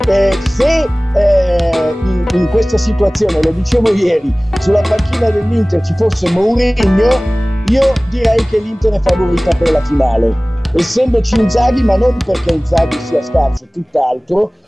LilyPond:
<<
  \new Staff \with { instrumentName = "Grand piano" } { \time 4/4 \key g \lydian \tempo 4 = 106 <b g' a'>2. <b g' a'>4 | <b fis' dis''>1 | <fis' g' e''>1 | <a e' d''>1 |
<b g' a'>1 | <b fis' dis''>2~ <b fis' dis''>8 <b fis' dis''>4. | }
  \new Staff \with { instrumentName = "808-style bass" } { \clef bass \time 4/4 \key g \lydian g,,8. g,,8. a,,4. r8 a,,8 | b,,8. b,,8. b,,8 b,,8 r4 a,,8 | e,8. e,8. fis,4. r8 g,,8 | a,,8. a,,8. a,,8 a,,8 r4 g,,8 |
g,,8. g,,8. a,,4. r8 a,,8 | b,,8. b,,8. b,,8 b,,8 r4 a,,8 | }
  \new DrumStaff \with { instrumentName = "Drums" } \drummode { \time 4/4 bd8 ss16 bd16 ss4 r8. bd16 ss4 | bd4 r8 bd16 ss16 bd8 bd16 ss16 r4 | bd8 ss16 bd16 ss4 r8. bd16 ss4 | bd8 ss8 r8 bd16 ss16 bd8 bd16 <bd ss>16 r4 |
bd8 ss16 bd16 ss4 r8. bd16 ss4 | bd4 r8 bd16 ss16 bd8 bd16 ss16 r4 | }
>>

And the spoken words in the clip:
Eh, se eh, in, in, questa situazione, lo dicevo ieri, sulla panchina dell'Inter ci fosse Mourinho, io direi che l'Inter è favorita per la finale. Essendoci Inzaghi, ma non perché Inzaghi sia scarso, tutt'altro,